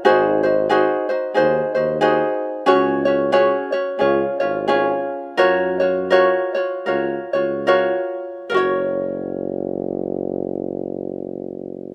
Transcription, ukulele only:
X:1
M:4/4
L:1/8
Q:"Swing" 1/4=84
K:F#
V:1 name="Ukulele"
[DFG^B] [DFB] [DFGB] [DFB] [DFGB] [DFB] [DFGB]2 | [CFGc] [CFc] [CFGc] [CFc] [CEGc] [CEc] [CEGc]2 | [EFAc] [EFc] [EFAc] [EFc] [EFAc] [EFc] [EFAc]2 | [EFAc]8 |]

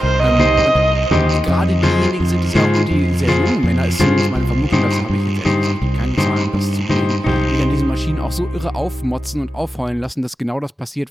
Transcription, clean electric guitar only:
X:1
M:4/4
L:1/8
Q:1/4=166
K:Cm
V:1 name="Clean electric guitar"
z2 [EGc] z3 [EGc] z | z2 [FAc] z3 [FAc] z | z2 [FAc] z3 [FAc] z | z2 [EGc] z3 [EGc] z |
z2 [EGc] z3 [EGc] z | [EGc]8- | [EGc]8 |]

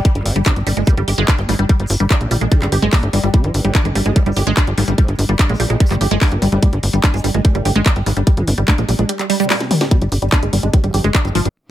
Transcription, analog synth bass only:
X:1
M:4/4
L:1/16
Q:1/4=146
K:Gphr
V:1 name="Analog synth bass" clef=bass
z G,,, G,,, G,,, z G,,, G,,, G,,, z G,,, G,,, G,,, z G,,, A,,, G,,, | z G,,, G,,, G,,, z B,,, B,,, B,,, z G,,, G,,, G,,, z G,,, G,,, G,,, | z G,,, G,,, G,,, z G,,, G,,, G,,, z G,,, G,,, G,,, z G,,, A,,, G,,, | z G,,, G,,, G,,, z B,,, B,,, B,,, z G,,, G,,, G,,, z G,,, G,,, G,,, |
z G,,, G,,, G,,, z G,,, G,,, G,,, z G,,, G,,, G,,, z G,,, A,,, G,,, | z G,,, G,,, G,,, z B,,, B,,, B,,, z8 | z G,,, G,,, G,,, z G,,, G,,, G,,, z G,,, G,,, G,,, z G,,, A,,, G,,, |]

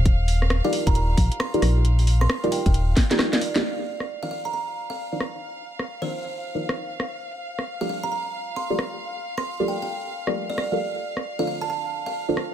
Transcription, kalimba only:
X:1
M:4/4
L:1/16
Q:"Swing 16ths" 1/4=134
K:Cdor
V:1 name="Kalimba"
z4 z f f b b z3 c'2 z2 | z3 c'2 z g g z4 z d d z | z4 z f f b b z2 f2 z3 | z4 z c6 z4 z |
z4 z f f b b z3 c'2 z2 | z3 c'2 z g g z4 z d d z | z4 z f f a a z2 f2 z3 |]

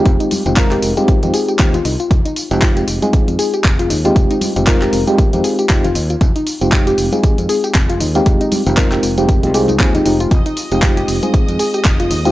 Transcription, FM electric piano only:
X:1
M:4/4
L:1/16
Q:"Swing 16ths" 1/4=117
K:Fm
V:1 name="FM electric piano"
[A,CEFG]3 [A,CEFG] [A,CEFB]3 [A,CEFG]2 [A,CEFG]3 [A,CEFG] z3 | z3 [A,CEFG] [A,CFG]3 [A,CEFA]8 [A,CEFG]- | [A,CEFG]3 [A,CEFG] [A,CEFB]3 [A,CEFG]2 [A,CEFG]3 [A,CEFG] z3 | z3 [A,CEFG] F3 [A,CEFA]8 [A,CEFG]- |
[A,CEFG]3 [A,CEFG] [A,CEFB]3 [A,CEFG]2 [A,CEFG] [A,CEFA]2 [A,CEFA] [A,CEFG] [A,CEFG]2 | z3 [A,CEFG] [A,CEFG]3 [A,CEFA]8 [A,CEFG] |]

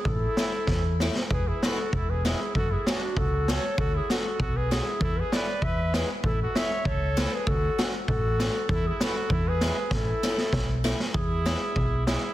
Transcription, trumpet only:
X:1
M:2/4
L:1/16
Q:1/4=98
K:A
V:1 name="Trumpet"
E6 z2 | G E F2 E G E2 | F E D2 F2 A2 | F E F2 F G E2 |
E G B2 B2 G2 | E F c2 A3 G | F3 z F4 | E E F2 E G3 |
E6 z2 | [K:E] E6 E2 |]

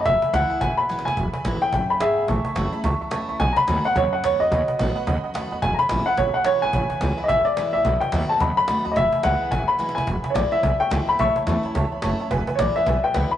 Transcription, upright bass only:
X:1
M:4/4
L:1/8
Q:"Swing" 1/4=215
K:E
V:1 name="Upright bass" clef=bass
E,,, z C,, z G,,, z G,,, A,,, | E,,, z G,,, z G,,, z G,,, G,,, | A,,, z F,,, z C,, z C,, C,, | B,,, z D,, z D,, z D,, D,, |
D,, z A,,, z D,, z D,, E,, | E,,, z G,,, z G,,, z G,,, G,,, | G,,, z C,, z G,,, z G,,, A,,, | B,,, z D,, z D,, z D,, D,, |
E,,, z C,, z G,,, z G,,, A,,, | E,,, z A,,, z B,,, z C,, z | A,,, z E,, z C,, z F,,, z | E,,, z A,,, z B,,, z C,, z |]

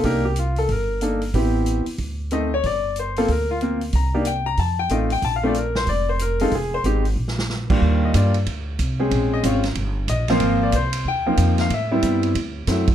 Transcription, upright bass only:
X:1
M:4/4
L:1/8
Q:"Swing" 1/4=185
K:Bb
V:1 name="Upright bass" clef=bass
C,,4 G,,,4 | A,,,3 z D,,4 | G,,,4 D,,4 | C,,4 F,,2 A,,,2 |
B,,,4 F,,,4 | F,,,2 _A,,,2 B,,,4 | [K:Eb] E,,2 G,,2 D,,2 C,,2 | B,,,2 A,,,2 G,,,2 B,,,2 |
A,,,2 C,,2 E,,2 F,,2 | =A,,2 G,,2 D,,2 ^F,,2 |]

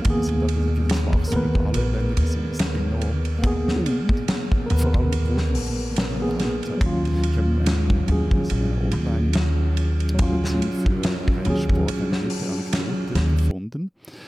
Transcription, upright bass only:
X:1
M:4/4
L:1/8
Q:"Swing 16ths" 1/4=71
K:Ebm
V:1 name="Upright bass" clef=bass
E,,3 E,, B,,, E,,3- | E,, z2 E,,2 B,,,2 z | E,,3 E,, B,,, E,,3- | E,, z2 E,, z3 E,, |]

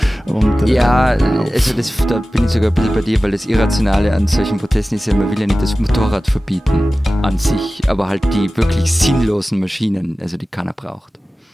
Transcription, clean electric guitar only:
X:1
M:4/4
L:1/8
Q:"Swing 16ths" 1/4=77
K:G#m
V:1 name="Clean electric guitar"
z [CEG] z [CEG] z [B,EG] z [B,EG] | z [B,DG] z [B,DG] z [B,DG] z [B,DG] | z [CEG] z [CEG] z [B,EG] z [B,EG] |]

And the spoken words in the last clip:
und äh, Ja, also das, da bin ich sogar ein bisschen bei dir, weil das Irrationale an solchen Protesten ist ja, man will ja nicht das Motorrad verbieten an sich, aber halt die wirklich sinnlosen Maschinen, also die keiner braucht.